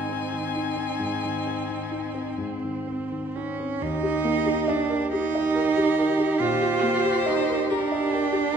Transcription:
Already playing: grand piano G#2 D#3 C4 D#4, viola C4, cello D#4, violin G#5
0.09 grand piano C4
0.32 grand piano D#3
0.55 grand piano D#4
0.77 grand piano C4
1.00 grand piano G#2
1.24 grand piano D#3
1.47 grand piano C4
1.70 grand piano D#3
1.91 grand piano D#4
2.15 grand piano C4
2.38 grand piano G#2, cello C4
2.64 grand piano D#3
2.87 grand piano C4
3.12 grand piano D#3
3.36 cello C#4, grand piano D#4
3.60 grand piano C4
3.82 grand piano D#2, cello D#4, viola G4
4.03 grand piano G4
4.24 grand piano A#3
4.46 grand piano G4
4.68 cello D4, grand piano D#5
4.90 grand piano A#4
5.12 cello D#4, grand piano G4
5.35 grand piano D#5
5.55 grand piano A#4
5.77 grand piano G4
5.98 grand piano A#4
6.19 grand piano G4
6.39 grand piano A#2, cello F4, violin C5
6.62 grand piano G4
6.83 grand piano A#3
7.05 grand piano G4
7.26 cello D#4, grand piano D#5
7.50 grand piano A#4
7.70 cello D4, grand piano G4, violin A#4
7.92 grand piano D#5
8.12 violin G4, grand piano A#4
8.33 grand piano G4
8.52 violin A#4

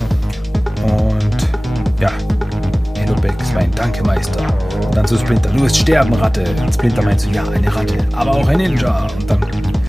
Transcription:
Already playing: ambient pad G#2 D#3
0.00 sub bass G#1, acid bass G#2, closed hi-hat
0.11 acid bass G#2, kick, closed hi-hat
0.22 acid bass G#2, closed hi-hat
0.33 sub bass G#1, open hi-hat
0.44 sub bass G#1, closed hi-hat
0.55 acid bass G#3, kick, closed hi-hat
0.66 acid bass G#1, cross-stick, closed hi-hat
0.76 sub bass G#1, acid bass G#2, open hi-hat
0.88 sub bass G#1, acid bass F#2, closed hi-hat
0.98 acid bass G#2, kick, closed hi-hat
1.10 closed hi-hat
1.20 sub bass G#1, acid bass G#2, open hi-hat
1.32 sub bass G#1, acid bass B2, closed hi-hat
1.42 acid bass G#2, kick, closed hi-hat
1.54 cross-stick, closed hi-hat
1.64 sub bass G#1, acid bass B2, open hi-hat
1.76 sub bass G#1, acid bass G#2, closed hi-hat
1.86 acid bass G#2, kick, closed hi-hat
1.97 acid bass G#2, closed hi-hat
2.08 sub bass G#1, open hi-hat
2.19 sub bass G#1, closed hi-hat
2.30 acid bass G#3, kick, closed hi-hat
2.41 acid bass G#1, cross-stick, closed hi-hat
2.52 sub bass G#1, acid bass G#2, open hi-hat
2.63 sub bass G#1, acid bass F#2, closed hi-hat
2.74 acid bass G#2, kick, closed hi-hat
2.85 closed hi-hat
2.95 sub bass G#1, acid bass G#2, open hi-hat
3.07 sub bass G#1, acid bass B2, closed hi-hat
3.17 acid bass G#2, kick, closed hi-hat
3.29 cross-stick, closed hi-hat
3.39 sub bass G#1, acid bass B2, open hi-hat
3.51 sub bass G#1, acid bass G#2, closed hi-hat
3.61 acid bass G#2, kick, closed hi-hat
3.73 acid bass G#2, closed hi-hat
3.83 sub bass G#1, open hi-hat
3.94 sub bass G#1, closed hi-hat
4.05 acid bass G#3, kick, closed hi-hat
4.16 acid bass G#1, cross-stick, closed hi-hat
4.27 sub bass G#1, acid bass F#2, open hi-hat
4.38 sub bass G#1, acid bass D#3, closed hi-hat
4.49 acid bass F#2, kick, closed hi-hat
4.60 closed hi-hat
4.71 sub bass G#1, acid bass G#2, open hi-hat
4.82 sub bass G#1, acid bass A#2, closed hi-hat
4.92 acid bass G#2, kick, closed hi-hat
5.04 cross-stick, closed hi-hat
5.14 sub bass G#1, acid bass B2, open hi-hat
5.26 sub bass G#1, acid bass G#2, closed hi-hat
5.36 acid bass G#2, kick, closed hi-hat
5.48 acid bass G#2, closed hi-hat
5.58 sub bass G#1, open hi-hat
5.70 sub bass G#1, closed hi-hat
5.80 acid bass G#3, kick, closed hi-hat
5.92 acid bass G#1, cross-stick, closed hi-hat
6.02 sub bass G#1, acid bass G#2, open hi-hat
6.14 sub bass G#1, acid bass F#2, closed hi-hat
6.24 acid bass G#2, kick, closed hi-hat
6.36 closed hi-hat
6.46 sub bass G#1, acid bass G#2, open hi-hat
6.57 sub bass G#1, acid bass B2, closed hi-hat
6.68 acid bass G#2, kick, closed hi-hat
6.79 cross-stick, closed hi-hat
6.90 sub bass G#1, acid bass B2, open hi-hat
7.01 sub bass G#1, acid bass G#2, closed hi-hat
7.12 acid bass G#2, kick, closed hi-hat
7.23 acid bass G#2, closed hi-hat
7.33 sub bass G#1, open hi-hat
7.45 sub bass G#1, closed hi-hat
7.55 acid bass G#3, kick, closed hi-hat
7.67 acid bass G#1, cross-stick, closed hi-hat
7.77 sub bass G#1, acid bass G#2, open hi-hat
7.89 sub bass G#1, acid bass F#2, closed hi-hat
7.99 acid bass G#2, kick, closed hi-hat
8.11 closed hi-hat
8.21 sub bass G#1, acid bass G#2, open hi-hat
8.33 sub bass G#1, acid bass B2, closed hi-hat
8.43 acid bass G#2, kick, closed hi-hat
8.55 cross-stick, closed hi-hat
8.65 sub bass G#1, acid bass B2, open hi-hat
8.76 sub bass G#1, acid bass G#2, closed hi-hat
8.87 acid bass G#2, kick, closed hi-hat
8.98 acid bass G#2, closed hi-hat
9.09 sub bass G#1, open hi-hat
9.20 sub bass G#1, closed hi-hat
9.31 acid bass G#3, kick, closed hi-hat
9.42 acid bass G#1, cross-stick, closed hi-hat
9.52 sub bass G#1, acid bass G#2, open hi-hat
9.64 sub bass G#1, acid bass F#2, closed hi-hat
9.74 acid bass G#2, kick, closed hi-hat

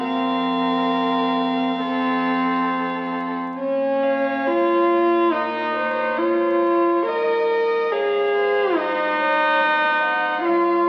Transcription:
0.00 cello F2, viola C4, violin A#4 F5
1.81 cello F2, viola C4, violin A4
3.59 cello A#2, viola C#4, violin C#5
4.03 violin F5
4.46 viola F4
5.32 viola D#4, violin A#4 D#5
5.75 violin C5 C#5
6.18 viola F4, violin C5 C#5
6.65 violin C#5
7.06 cello G#2, viola A#4, violin D#5
7.49 violin D#5
7.92 viola G#4, violin C#5 F5
8.35 violin C5
8.76 viola D#4, violin C5 D#5
9.20 violin C#5
9.61 cello C2, violin C5 D#5
10.03 violin F#5
10.45 cello C#2, viola F4, violin C#5 F5

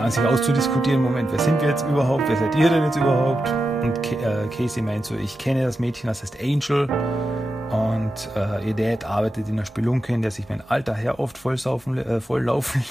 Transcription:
Already playing: string section D3 C4 F4 A4, grand piano D3 C4 F4
0.17 grand piano A#3
0.58 grand piano C4
1.38 grand piano D#3 A#3 D4 F4
2.19 grand piano D#4
2.60 grand piano F4
3.00 grand piano D3 G3 D4 F4
3.44 grand piano A#3
6.89 grand piano A#1 C4 D4
6.93 grand piano A4

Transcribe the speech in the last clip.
an, sich auszudiskutieren. Moment, wer sind wir jetzt überhaupt? Wer seid ihr denn jetzt überhaupt? Und äh, Casey meint so, ich kenne das Mädchen, das heißt Angel. Und äh, ihr Dad arbeitet in einer Spelunke, in der sich mein alter Herr oft vollsaufen, äh, volllaufen